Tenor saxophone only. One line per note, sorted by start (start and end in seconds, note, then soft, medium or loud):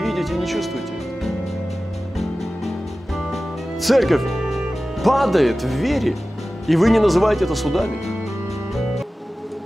0.00 0.25 D4 medium
0.28 1.02 E4 medium
1.01 2.40 C4 medium
3.11 3.54 D4 medium
3.57 4.04 E4 medium
4.03 4.75 G4 medium
4.73 6.14 D#4 medium
6.86 7.36 D4 loud
7.34 7.82 B3 medium
7.81 8.29 A3 medium
8.27 8.77 G3 medium
8.76 8.98 B3 medium
8.99 9.03 C#4 medium